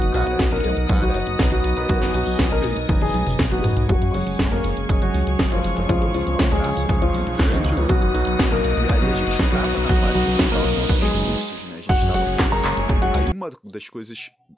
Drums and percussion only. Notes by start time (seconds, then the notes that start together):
0.02 closed hi-hat
0.14 open hi-hat
0.27 closed hi-hat
0.39 kick, snare, closed hi-hat
0.52 closed hi-hat
0.64 open hi-hat
0.77 closed hi-hat
0.89 kick, closed hi-hat
1.02 closed hi-hat
1.14 open hi-hat
1.27 closed hi-hat
1.39 kick, snare, closed hi-hat
1.52 closed hi-hat
1.64 open hi-hat
1.77 closed hi-hat
1.89 kick, closed hi-hat
2.02 snare, closed hi-hat
2.14 open hi-hat
2.27 closed hi-hat
2.39 kick, snare, closed hi-hat
2.52 closed hi-hat
2.64 open hi-hat
2.77 closed hi-hat
2.89 kick, closed hi-hat, high tom
3.02 closed hi-hat, high tom
3.14 open hi-hat
3.27 closed hi-hat, mid tom
3.39 kick, snare, closed hi-hat, mid tom
3.52 closed hi-hat
3.64 mid tom, open hi-hat
3.77 closed hi-hat, mid tom
3.89 kick, closed hi-hat
4.02 closed hi-hat
4.14 open hi-hat
4.27 closed hi-hat
4.39 kick, snare, closed hi-hat
4.52 closed hi-hat
4.64 open hi-hat
4.77 closed hi-hat
4.89 kick, closed hi-hat
5.02 closed hi-hat
5.14 open hi-hat
5.27 closed hi-hat
5.39 kick, snare, closed hi-hat
5.52 closed hi-hat
5.64 open hi-hat
5.77 closed hi-hat
5.89 kick, closed hi-hat
6.02 closed hi-hat
6.14 open hi-hat
6.27 closed hi-hat
6.39 kick, snare, closed hi-hat
6.52 closed hi-hat
6.64 open hi-hat
6.77 closed hi-hat
6.89 kick, closed hi-hat
7.02 closed hi-hat
7.14 open hi-hat
7.27 closed hi-hat
7.39 kick, snare, closed hi-hat
7.52 closed hi-hat
7.64 open hi-hat
7.77 closed hi-hat
7.89 kick, closed hi-hat
8.02 closed hi-hat
8.15 open hi-hat
8.27 closed hi-hat
8.39 kick, snare, closed hi-hat
8.52 closed hi-hat
8.64 open hi-hat
8.77 closed hi-hat
8.89 kick, closed hi-hat
9.02 closed hi-hat
9.14 open hi-hat
9.27 closed hi-hat
9.39 kick, snare, closed hi-hat
9.52 closed hi-hat
9.64 open hi-hat
9.77 closed hi-hat
9.89 kick, closed hi-hat
10.02 closed hi-hat
10.14 open hi-hat
10.27 closed hi-hat
10.39 kick, snare, closed hi-hat
10.52 closed hi-hat
10.64 open hi-hat
10.77 closed hi-hat
10.89 kick, closed hi-hat
11.02 closed hi-hat
11.14 open hi-hat
11.27 closed hi-hat
11.89 kick, closed hi-hat, crash
12.02 closed hi-hat
12.14 open hi-hat
12.27 closed hi-hat
12.39 kick, snare, clap, closed hi-hat
12.52 closed hi-hat
12.65 clap, open hi-hat
12.77 closed hi-hat
12.89 kick, closed hi-hat
13.02 closed hi-hat
13.14 open hi-hat
13.27 closed hi-hat